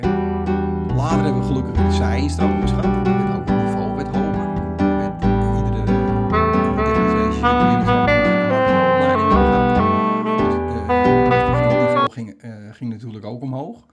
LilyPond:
<<
  \new Staff \with { instrumentName = "Nylon-string guitar" } { \time 4/4 \key e \dorian \tempo 4 = 139 << { <g d' fis'>4 <g d' fis'>4 r8 <g d' fis'>4. | <g d' fis'>4 r8 <g d' fis'>4 <g d' fis'>8 <g d' fis'>8 r8 | <g b d'>4. <g b d'>4. <g b d'>8 r8 | <g b d'>4. <g b cis'>4. <g b cis'>8 r8 |
<fis b e'>4. <fis b e'>4. <fis b e'>8 r8 | <e a c'>4 r8 <g a ees'>4 <g a dis'>4. | <b d' g'>4 r8 <b d' g'>4. <b d' g'>4 | } \\ { e2 b,2 | e2 b,2 | a,2 e2 | a,2 a,2 |
d2 a,2 | fis,2 b,2 | e2 b,2 | } >> }
  \new Staff \with { instrumentName = "Tenor saxophone" } { \time 4/4 \key e \dorian r1 | r1 | r1 | r2 r8 a4 a8~ |
a4 b4 b8 d'4 c'8~ | c'4 a8 b4 a4 a8~ | a8 r8 b4 b8 d'4 cis'8 | }
  \new Staff \with { instrumentName = "Upright bass" } { \clef bass \time 4/4 \key e \dorian e,2 b,,8 b,,4 e,8 | e,2 b,,8 b,,4 e,8 | a,,2 e,8 e,4 a,,8 | a,,2 a,,8 e,4 cis,8 |
d,4. a,,8 a,,16 r16 a,,8 r4 | fis,4. cis,8 b,,8 fis,8 r4 | e,4. b,,8 b,,16 r16 b,,8 r4 | }
>>